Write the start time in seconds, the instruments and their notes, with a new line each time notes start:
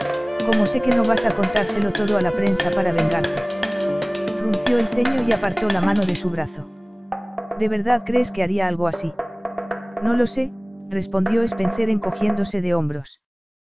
Already playing: sub bass D2, ambient pad D3 A3 F4
0.01 synth arpeggio sound D3, soft synth lead C5, kick, closed hi-hat, high bongo
0.05 high bongo
0.10 high bongo
0.14 closed hi-hat
0.27 soft synth lead D5
0.40 synth arpeggio sound A3, kick, closed hi-hat
0.53 cross-stick, closed hi-hat
0.66 synth arpeggio sound D3, kick, closed hi-hat
0.79 sub bass E2, soft synth lead C5
0.91 kick, closed hi-hat, cowbell, high bongo
1.04 synth arpeggio sound A3, soft synth lead B4, closed hi-hat
1.17 cross-stick, closed hi-hat, high bongo
1.30 synth arpeggio sound D3, kick, high bongo
1.43 cowbell, high bongo
1.56 soft synth lead A4, kick, cross-stick, closed hi-hat
1.69 synth arpeggio sound A3, closed hi-hat, high bongo
1.82 kick
1.95 synth arpeggio sound D3, cross-stick, closed hi-hat
2.08 sub bass D2, ambient pad G3, soft synth lead B4, closed hi-hat
2.21 kick
2.34 synth arpeggio sound A3
2.47 kick, closed hi-hat
2.60 synth arpeggio sound D3, soft synth lead C5, cross-stick, closed hi-hat
2.73 kick, closed hi-hat
2.86 soft synth lead D5
2.98 synth arpeggio sound A3, closed hi-hat, cowbell, high bongo
3.11 kick, closed hi-hat
3.24 synth arpeggio sound D3, cross-stick, closed hi-hat, high bongo
3.37 kick, high bongo
3.50 sub bass D2, closed hi-hat
3.63 synth arpeggio sound A3, kick, cross-stick, closed hi-hat
3.72 closed hi-hat
3.80 closed hi-hat
3.89 synth arpeggio sound D3
4.02 kick, closed hi-hat, high bongo
4.15 closed hi-hat
4.28 synth arpeggio sound A3, kick, closed hi-hat
4.53 synth arpeggio sound D3, kick, closed hi-hat
4.67 cross-stick, closed hi-hat
4.79 closed hi-hat, high bongo
4.92 sub bass E2, synth arpeggio sound A3, kick
5.05 closed hi-hat, cowbell, high bongo
5.18 synth arpeggio sound D3, kick, closed hi-hat
5.31 cross-stick, closed hi-hat, cowbell, high bongo
5.44 sub bass D2, synth arpeggio sound A3, kick
5.57 synth arpeggio sound F4, closed hi-hat, cowbell
5.70 cross-stick, closed hi-hat
5.76 kick
5.83 synth arpeggio sound D4, high bongo
5.96 closed hi-hat
6.02 closed hi-hat
6.09 synth arpeggio sound D4, kick, closed hi-hat
6.15 closed hi-hat
6.22 ambient pad E2 D3 G3
7.12 high bongo
7.38 high bongo
7.51 high bongo
7.90 high bongo
8.16 high bongo
8.93 high bongo
9.19 high bongo
9.45 high bongo
9.58 high bongo
9.71 high bongo
9.97 high bongo
10.05 high bongo
10.14 high bongo
11.26 high bongo
11.52 high bongo
11.65 high bongo
11.67 high bongo
11.70 high bongo
11.73 high bongo
11.75 high bongo
12.04 high bongo
12.12 high bongo
12.21 high bongo
12.30 high bongo